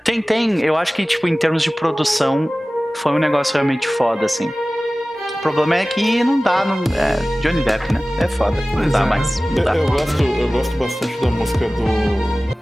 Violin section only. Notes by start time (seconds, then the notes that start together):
0.19 G#4 G#5
0.50 A#4 A#5
0.82 C5 C6
1.02 A#4 A#5
1.86 G#4 G#5
2.17 A#4 A#5
2.48 C5 C6
2.69 A#4 A#5
3.11 C5 C6
3.52 G#4 G#5
3.83 A#4 A#5
4.15 C5 C6
4.36 A#4 A#5
5.19 G4 G5
5.50 A#4 A#5
5.82 C5 C6
6.03 A#4 A#5
6.44 C5 C6
6.86 G#4 G#5
7.17 A#4 A#5
7.48 C5 C6
7.69 A#4 A#5
8.53 G#4 G#5
8.83 A#4 A#5
9.15 C5 C6
9.36 A#4 A#5
9.77 C5 C6
10.19 G#4 G#5
10.50 A#4 A#5
10.82 C5 C6
11.02 A#4 A#5
11.86 G4 G5
12.17 A#4 A#5
12.49 C5 C6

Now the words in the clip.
Tem, tem, eu acho que, tipo, em termos de produção, foi um negócio realmente foda, assim. O problema é que não dá, não, é Johnny Depp, né? É foda. Não dá é. mais. Não dá. Eu, eu, gosto, eu gosto bastante da música do